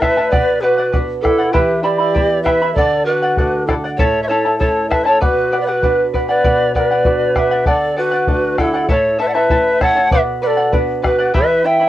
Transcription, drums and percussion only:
0.02 bombo rim soft
0.02 bombo low soft
0.33 bombo low medium
0.94 bombo low medium
1.25 bombo rim soft
1.25 bombo low soft
1.55 bombo low medium
2.16 bombo low medium
2.46 bombo rim soft
2.46 bombo low soft
2.77 bombo low medium
3.37 bombo low medium
3.69 bombo rim soft
3.69 bombo low soft
3.99 bombo low medium
4.61 bombo low medium
4.91 bombo rim soft
4.91 bombo low soft
5.22 bombo low medium
5.83 bombo low medium
6.14 bombo low soft
6.44 bombo low medium
6.75 bombo low soft
7.05 bombo low medium
7.36 bombo rim soft
7.36 bombo low soft
7.66 bombo low medium
8.27 bombo low medium
8.58 bombo rim soft
8.58 bombo low soft
8.89 bombo low medium
9.50 bombo low medium
9.81 bombo rim soft
9.81 bombo low medium
10.11 bombo low medium
10.73 bombo low medium
11.04 bombo rim soft
11.04 bombo low medium
11.34 bombo low medium

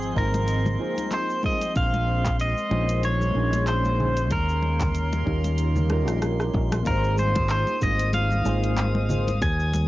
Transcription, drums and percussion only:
0.02 shaker soft
0.16 kick medium
0.34 closed hi-hat medium
0.34 muted conga medium
0.34 shaker medium
0.48 closed hi-hat soft
0.48 shaker medium
0.66 muted conga soft
0.66 high conga medium
0.66 low conga medium
0.66 shaker soft
0.98 closed hi-hat medium
0.98 high conga medium
0.98 shaker medium
1.11 clap medium
1.11 closed hi-hat soft
1.11 muted conga medium
1.11 shaker soft
1.30 shaker soft
1.43 kick medium
1.43 muted conga soft
1.43 high conga medium
1.61 closed hi-hat medium
1.61 shaker medium
1.76 kick loud
1.76 closed hi-hat soft
1.76 shaker soft
1.94 muted conga medium
1.94 shaker soft
2.25 kick medium
2.25 clap medium
2.25 closed hi-hat medium
2.25 muted conga medium
2.25 shaker medium
2.40 closed hi-hat soft
2.40 shaker medium
2.58 shaker soft
2.71 muted conga medium
2.89 closed hi-hat medium
2.89 shaker medium
3.03 closed hi-hat soft
3.03 muted conga medium
3.03 shaker medium
3.21 high conga medium
3.21 shaker soft
3.53 closed hi-hat medium
3.53 muted conga medium
3.53 high conga medium
3.53 shaker medium
3.67 clap medium
3.67 closed hi-hat soft
3.67 shaker medium
3.85 muted conga soft
3.85 shaker soft
4.00 high conga medium
4.00 low conga medium
4.17 closed hi-hat medium
4.17 shaker medium
4.31 kick loud
4.31 closed hi-hat soft
4.31 muted conga medium
4.31 shaker soft
4.49 shaker soft
4.62 muted conga medium
4.81 kick loud
4.81 clap medium
4.81 closed hi-hat medium
4.81 high conga soft
4.81 low conga medium
4.81 shaker medium
4.95 closed hi-hat soft
4.95 shaker medium
5.12 muted conga medium
5.12 shaker soft
5.27 kick medium
5.44 closed hi-hat medium
5.44 muted conga medium
5.44 shaker medium
5.58 closed hi-hat soft
5.58 shaker medium
5.76 high conga medium
5.76 low conga medium
5.76 shaker soft
5.90 cross-stick medium
5.90 muted conga medium
6.08 cross-stick medium
6.08 closed hi-hat medium
6.08 high conga medium
6.08 shaker medium
6.22 cross-stick medium
6.22 closed hi-hat soft
6.22 muted conga soft
6.22 shaker soft
6.40 cross-stick medium
6.40 shaker soft
6.54 kick loud
6.54 high conga medium
6.72 cross-stick medium
6.72 closed hi-hat medium
6.72 muted conga medium
6.72 shaker medium
6.85 kick loud
6.85 closed hi-hat soft
6.85 muted conga soft
6.85 shaker soft
7.04 shaker soft
7.18 high conga medium
7.18 shaker medium
7.35 kick loud
7.35 closed hi-hat medium
7.35 muted conga medium
7.35 shaker soft
7.49 clap loud
7.49 closed hi-hat soft
7.49 shaker soft
7.67 muted conga medium
7.67 shaker soft
7.82 kick medium
7.82 high conga medium
7.82 shaker medium
7.99 closed hi-hat medium
7.99 shaker soft
8.13 closed hi-hat soft
8.13 muted conga medium
8.13 shaker soft
8.31 high conga medium
8.31 shaker soft
8.45 muted conga medium
8.45 shaker medium
8.64 closed hi-hat medium
8.64 shaker soft
8.77 clap loud
8.77 closed hi-hat soft
8.77 high conga medium
8.77 shaker soft
8.95 muted conga medium
9.09 low conga medium
9.09 shaker medium
9.27 closed hi-hat medium
9.27 muted conga soft
9.27 high conga loud
9.27 shaker soft
9.42 kick loud
9.42 closed hi-hat soft
9.42 shaker soft
9.60 shaker soft
9.74 muted conga medium
9.74 high conga medium
9.74 shaker medium

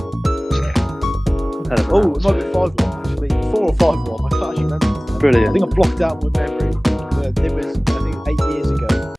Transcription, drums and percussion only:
0.00 closed hi-hat medium
0.12 closed hi-hat medium
0.25 kick loud
0.25 closed hi-hat medium
0.38 closed hi-hat medium
0.50 closed hi-hat medium
0.50 high conga medium
0.62 closed hi-hat soft
0.62 high conga medium
0.76 kick loud
0.76 snare loud
0.76 clap loud
0.76 closed hi-hat medium
0.89 closed hi-hat medium
0.89 muted conga soft
0.89 high conga medium
1.01 open hi-hat medium
1.01 high conga medium
1.01 low conga medium
1.14 closed hi-hat medium
1.26 kick loud
1.26 closed hi-hat medium
1.26 muted conga soft
1.26 low conga medium
1.39 closed hi-hat medium
1.39 muted conga soft
1.53 closed hi-hat medium
1.65 closed hi-hat medium
1.65 high conga medium
1.76 kick loud
1.76 snare loud
1.76 clap medium
1.76 closed hi-hat loud
1.76 muted conga soft
1.90 closed hi-hat medium
2.03 closed hi-hat medium
2.03 low conga medium
2.15 closed hi-hat medium
2.27 kick loud
2.27 closed hi-hat loud
2.27 muted conga soft
2.41 closed hi-hat medium
2.54 closed hi-hat medium
2.54 high conga medium
2.65 closed hi-hat soft
2.65 high conga medium
2.79 kick loud
2.79 snare loud
2.79 clap loud
2.79 closed hi-hat medium
2.92 closed hi-hat medium
2.92 high conga medium
3.04 open hi-hat medium
3.04 high conga medium
3.04 low conga medium
3.17 closed hi-hat medium
3.30 kick loud
3.30 closed hi-hat medium
3.30 muted conga soft
3.42 closed hi-hat medium
3.42 muted conga soft
3.56 closed hi-hat medium
3.68 closed hi-hat medium
3.68 high conga medium
3.80 kick loud
3.80 snare loud
3.80 clap medium
3.80 closed hi-hat loud
3.93 closed hi-hat medium
4.06 closed hi-hat medium
4.06 low conga medium
4.18 closed hi-hat medium
4.31 kick loud
4.31 closed hi-hat loud
4.44 closed hi-hat medium
4.44 muted conga soft
4.56 closed hi-hat medium
4.56 high conga medium
4.68 closed hi-hat soft
4.68 high conga medium
4.82 kick loud
4.82 snare loud
4.82 clap loud
4.82 closed hi-hat medium
4.82 muted conga soft
4.95 closed hi-hat medium
4.95 muted conga soft
4.95 high conga medium
5.07 open hi-hat medium
5.07 high conga medium
5.07 low conga medium
5.20 closed hi-hat medium
5.33 kick loud
5.33 closed hi-hat medium
5.46 closed hi-hat medium
5.46 muted conga soft
5.59 closed hi-hat medium
5.71 closed hi-hat medium
5.71 high conga medium
5.83 kick loud
5.83 snare loud
5.83 clap medium
5.83 closed hi-hat loud
5.83 muted conga soft
5.97 closed hi-hat medium
6.09 closed hi-hat medium
6.09 low conga medium
6.21 closed hi-hat medium
6.33 kick loud
6.33 closed hi-hat loud
6.33 muted conga soft
6.47 closed hi-hat medium
6.60 closed hi-hat medium
6.60 high conga medium
6.72 closed hi-hat soft
6.72 high conga medium
6.86 kick loud
6.86 snare loud
6.86 clap loud
6.86 closed hi-hat medium
6.99 closed hi-hat medium
6.99 muted conga soft
6.99 high conga medium
7.11 open hi-hat medium
7.11 high conga medium
7.11 low conga medium
7.24 closed hi-hat medium
7.36 kick loud
7.36 closed hi-hat medium
7.49 closed hi-hat medium
7.49 muted conga soft
7.63 closed hi-hat medium
7.75 closed hi-hat medium
7.75 high conga medium
7.87 kick loud
7.87 snare loud
7.87 clap medium
7.87 closed hi-hat loud
7.99 closed hi-hat medium
7.99 muted conga soft
8.12 closed hi-hat medium
8.12 low conga medium
8.25 closed hi-hat medium
8.37 kick loud
8.37 closed hi-hat loud
8.37 muted conga soft
8.51 closed hi-hat soft
8.51 muted conga soft
8.64 closed hi-hat medium
8.64 high conga medium
8.75 closed hi-hat soft
8.75 high conga medium
8.89 kick loud
8.89 snare loud
8.89 clap loud
8.89 closed hi-hat medium
8.89 muted conga soft
9.02 closed hi-hat medium
9.02 muted conga soft
9.02 high conga medium

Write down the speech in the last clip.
that. Yeah. hell of an Oh, it might be atmosphere. five one actually. It's four or five one. I can't actually remember off the top of my head. Brilliant. I think I've blocked out my memory, but it was I think eight years ago,